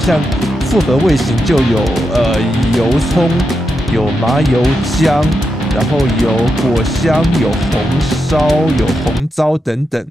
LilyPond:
<<
  \new Staff \with { instrumentName = "Distorted electric guitar" } { \clef bass \time 4/4 \key f \dorian \tempo 4 = 156 <c, g, c>2.~ <c, g, c>8 <c, g, c>8 | <f, c f>2.~ <f, c f>8 <f, c f>8 | <f, c f>2.~ <f, c f>8 <f, c f>8 | <c, g, c>2.~ <c, g, c>8 <c, g, c>8 |
<c, g, c>2.~ <c, g, c>8 <c, g, c>8 | <f, c f>2.~ <f, c f>8 <f, c f>8 | }
  \new Staff \with { instrumentName = "Distorted electric guitar" } { \clef bass \time 4/4 \key f \dorian <c, g,>16 <c, g,>16 <c, g,>16 <c, g,>16 <c, g,>8 <c, g,>16 <c, g,>16 <c, g,>8 <c, g,>16 <c, g,>16 <c, g,>16 <c, g,>16 <c, g,>16 <c, g,>16 | <f, c f>16 <f, c>16 <f, c>16 <f, c>16 <f, c>8 <f, c>16 <f, c>16 <f, c>8 <f, c>16 <f, c>16 <f, c>16 <f, c>16 <f, c>16 <f, c>16 | <f, c>16 <f, c>16 <f, c>16 <f, c>16 <f, c>8 <f, c>16 <f, c>16 <f, c>8 <f, c>16 <f, c>16 <f, c>16 <f, c>16 <f, c>16 <f, c>16 | <c, g, c>16 <c, g,>16 <c, g,>16 <c, g,>16 <c, g,>8 <c, g,>16 <c, g,>16 <c, g,>8 <c, g,>16 <c, g,>16 <c, g,>16 <c, g,>16 <c, g,>16 <c, g,>16 |
<c, g,>16 <c, g,>16 <c, g,>16 <c, g,>16 <c, g,>8 <c, g,>16 <c, g,>16 <c, g,>8 <c, g,>16 <c, g,>16 <c, g,>16 <c, g,>16 <c, g,>16 <c, g,>16 | <f, c f>16 <f, c>16 <f, c>16 <f, c>16 <f, c>8 <f, c>16 <f, c>16 <f, c>8 <f, c>16 <f, c>16 <f, c>16 <f, c>16 <f, c>16 <f, c>16 | }
  \new Staff \with { instrumentName = "Distorted electric guitar" } { \clef bass \time 4/4 \key f \dorian <c, g,>16 <c, g,>16 <c, g,>16 <c, g,>16 <c, g,>8 <c, g,>16 <c, g,>16 <c, g,>8 <c, g,>16 <c, g,>16 <c, g,>16 <c, g,>16 <c, g,>16 <c, g,>16 | <f, c f>16 <f, c>16 <f, c>16 <f, c>16 <f, c>8 <f, c>16 <f, c>16 <f, c>8 <f, c>16 <f, c>16 <f, c>16 <f, c>16 <f, c>16 <f, c>16 | <f, c>16 <f, c>16 <f, c>16 <f, c>16 <f, c>8 <f, c>16 <f, c>16 <f, c>8 <f, c>16 <f, c>16 <f, c>16 <f, c>16 <f, c>16 <f, c>16 | <c, g, c>16 <c, g,>16 <c, g,>16 <c, g,>16 <c, g,>8 <c, g,>16 <c, g,>16 <c, g,>8 <c, g,>16 <c, g,>16 <c, g,>16 <c, g,>16 <c, g,>16 <c, g,>16 |
<c, g,>16 <c, g,>16 <c, g,>16 <c, g,>16 <c, g,>8 <c, g,>16 <c, g,>16 <c, g,>8 <c, g,>16 <c, g,>16 <c, g,>16 <c, g,>16 <c, g,>16 <c, g,>16 | <f, c f>16 <f, c>16 <f, c>16 <f, c>16 <f, c>8 <f, c>16 <f, c>16 <f, c>8 <f, c>16 <f, c>16 <f, c>16 <f, c>16 <f, c>16 r16 | }
  \new Staff \with { instrumentName = "Picked electric bass" } { \clef bass \time 4/4 \key f \dorian bes,,8 c,,8 c,8 c,,8 c,,4 c,,4 | f,,4 f,,8 f,,8 f,8 ees,,8 f,,8 f,,8 | ees,8 f,,8 f,8 f,,8 f,,4 f,,4 | c,,4 c,,8 c,,8 c,8 bes,,8 c,,8 c,,8 |
bes,,8 c,,8 c,8 c,,8 c,,4 g,,4 | f,,4 f,,8 f,,8 f,8 ees,,8 f,,8 f,,8 | }
  \new DrumStaff \with { instrumentName = "Drums" } \drummode { \time 4/4 <bd cymr>8 cymr16 bd16 <cymr sn>8 <bd cymr>16 bd16 <bd cymr>8 cymr16 bd16 <cymr sn>8 <bd cymr>16 bd16 | <bd cymr>8 cymr16 bd16 <cymr sn>8 <bd cymr>16 bd16 <bd cymr>8 cymr16 bd16 <cymr sn>8 <bd cymr>16 bd16 | <bd cymr>8 cymr16 bd16 <cymr sn>8 <bd cymr>16 bd16 <bd tommh>4 sn8 bd8 | <cymc bd>8 cymr16 bd16 <cymr sn>8 <bd cymr>16 bd16 <bd cymr>8 cymr16 bd16 <cymr sn>8 <bd cymr>16 bd16 |
<bd cymr>8 cymr16 bd16 <cymr sn>8 <bd cymr>16 bd16 <bd cymr>8 cymr16 bd16 <cymr sn>8 <bd cymr>16 bd16 | <bd cymr>8 cymr16 bd16 <cymr sn>8 <bd cymr>16 bd16 <bd cymr>8 cymr16 bd16 <cymr sn>8 <bd cymr>16 bd16 | }
>>